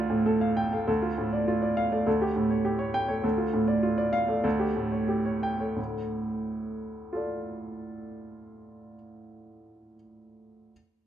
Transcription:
grand piano
Already playing: D2 F4 A4 D5
0.10 A2
0.26 A4
0.41 F5
0.57 G5
0.73 A3 F5
0.87 D2 A4
1.02 F4
1.18 A2
1.33 D5
1.48 F4
1.62 D5
1.77 F5
1.92 A3 D5
2.06 D2 A4
2.22 G4
2.36 A2
2.50 C#5
2.65 G4
2.79 C#5
2.94 G5
3.08 A3 C#5
3.24 D2 A4
3.38 F4
3.53 A2
3.68 D5
3.83 F4
3.98 D5
4.13 F5
4.28 A3 D5
4.44 D2 A4
4.60 G4
4.76 A2
4.92 C#5
5.08 G4
5.26 C#5
5.43 G5
5.60 A3 C#5
5.76 D2 A2
7.13 F4 A4 D5

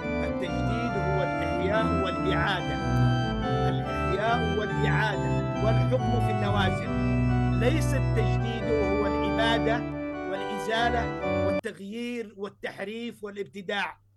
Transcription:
pipe organ
0.02 D2 D3 B3 D5
0.24 C4
0.46 B1 B2 D4 F5
0.68 E4
0.89 D2 D3 D4
1.31 E2 E3
1.52 F2 F3
1.72 E2 E3 C4 E5
2.15 D2 D3 E4
2.37 D4
2.58 C2 C3 E4 G5
2.80 B1 B2
3.22 A1 A2
3.42 C2 C3 A4 F#5
3.85 D2 D3 G4 E5
4.27 E2 E3 G5
4.69 D2 D3 A5
4.90 B5
5.12 C2 C3 E4 A5
5.54 B1 B2 G5
5.99 A1 A2 F#4 F#5
6.20 E5
6.41 G1 G2
6.64 D5
6.85 B1 B2 G4 E5
7.29 F#4
7.51 E4
7.73 D4
7.95 E4
8.17 F#4
8.39 G4
8.60 D2 D3 B4 D5
9.05 A4
9.27 G4
9.48 F#4
9.70 E4
9.92 D4
10.13 F#4
10.35 G4 B4
10.77 D2 D3 F#4
10.99 E4
11.21 F#2 F#3 D4 D5

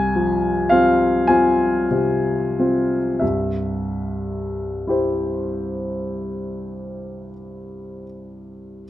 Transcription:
grand piano
Already playing: C2 G#5
0.16 F3
0.69 C4 F4 F5
1.27 C4 F4 G#5
1.91 C3
2.59 C4 F4
3.19 C2 G2 E5
4.87 E4 G4 C5

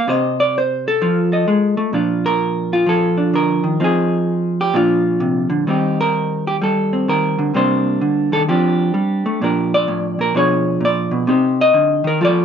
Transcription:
hollow-body jazz guitar
Already playing: F5
0.07 C3 C4 G4 C5 D#5
0.40 D5
0.58 C5
0.88 A4
1.02 F3 F4
1.32 A4 D#5
1.48 G#3
1.77 A3
1.93 A#2 F3 D4 F4
2.26 A#4
2.73 F4
2.86 F3 A4
3.18 D4
3.34 D3 A#4
3.64 D#3
3.80 F3 C4 D#4
3.84 G#4
4.61 G4
4.74 A#2 F3 D4 F4
5.20 C3
5.50 D3
5.67 D#3 G3 C4 D#4 G4
6.01 A#4
6.47 G4
6.62 G3 A4
6.93 C4
7.08 D#3 A#4
7.39 D3
7.54 C3 G3 A#3 D4 C5
8.01 D3
8.32 D#3 A4
8.48 F3 C4 D4 G4
8.94 G3
9.26 A3
9.41 A#2 F3 D4 G4 A#4
9.74 D5
9.88 A2
10.19 A#2 A#4
10.34 B2 F3 D4 G#4 C#5
10.81 A#2
10.85 D5
11.11 B2
11.27 C3 C4 D#4 G4 C5
11.61 D#5
11.74 D3
12.04 D#3 A#4
12.21 F3 F4 A4 D5

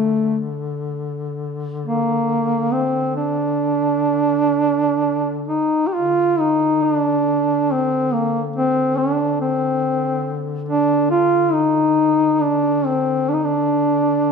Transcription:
duduk
Already playing: D3 A3
1.87 A#3
2.72 C4
3.16 D4
5.48 D#4
5.87 G4
5.94 D3 F4
6.39 D#4
6.83 D4
7.72 C4
8.13 A#3
8.56 C4
8.98 D4
9.41 C4
10.69 D4
11.11 F4
11.53 D#4
12.41 D4
12.86 C4
13.29 D4
13.33 D#4
13.44 D4

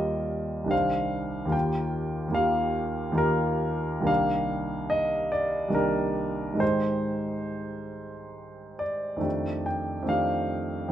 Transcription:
grand piano
Already playing: D#2 G3 F4 G4 A#4 D5 D#5
0.64 C2 D#3 D4
0.69 G4 C5 F5
1.45 D#2 D#3
1.49 A#3 F4 G4 G5
2.28 D#2 D#3
2.32 A#3 F4 G4 F5
3.12 D#2 D#3 A#3
3.16 F4 G4 A#4
4.00 C2 D#3 A#3
4.05 D4 G4 F5
4.90 D#5
5.32 D5
5.68 C2 D#3 A#3
5.73 D4 G4 A#4
6.53 G#2 D#3 G#3
6.58 D#4 G4 C5
8.79 D5
9.16 F2 D#3 A3
9.21 D4 G4
9.66 G5
10.03 F2 D#3 A3
10.07 D4 G4 F5
10.88 F2

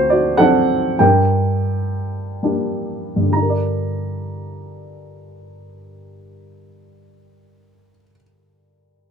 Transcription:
upright piano
Already playing: D2 C4 F#4 A4 C5
0.10 F#4 D5
0.37 F#3 C4 D4 A4 F#5
0.99 G2 A#4 G5
2.43 G3 A#3 D4
3.16 G2
3.23 D3
3.29 G3 A#5
3.36 D4
3.42 A#4
3.50 D5

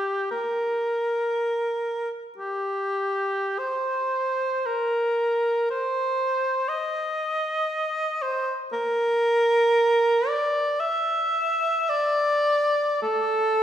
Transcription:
cor anglais
Already playing: G4
0.31 A#4
2.38 G4
3.59 C5
4.66 A#4
5.70 C5
6.69 D#5
8.22 C5
8.73 A#4
10.28 D5
10.80 E5
11.89 D5
13.02 A4

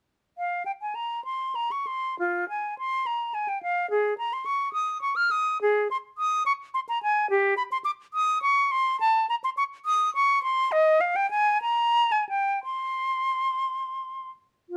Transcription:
flute
0.38 F5
0.66 G5
0.82 G#5
0.95 A#5
1.25 C6
1.55 A#5
1.71 C#6
1.87 C6
2.19 F4
2.49 G#5
2.78 C6
3.06 A#5
3.34 G#5
3.48 G5
3.63 F5
3.90 G#4
4.18 A#5
4.33 C6
4.46 C#6
4.73 D#6
5.01 C#6
5.16 F6
5.31 D#6
5.62 G#4
5.91 C6
6.18 D#6
6.46 C#6
6.74 C6
6.89 A#5
7.03 G#5
7.30 G4
7.57 B5
7.72 C6
7.85 D6
8.14 D#6
8.42 C#6
8.71 C6
9.00 A5
9.30 A#5
9.44 C6
9.57 C#6
9.85 D#6
10.15 C#6
10.43 C6
10.72 D#5
11.01 F5
11.16 G5
11.31 G#5
11.62 A#5
12.12 G#5
12.29 G5
12.64 C6
14.69 F4

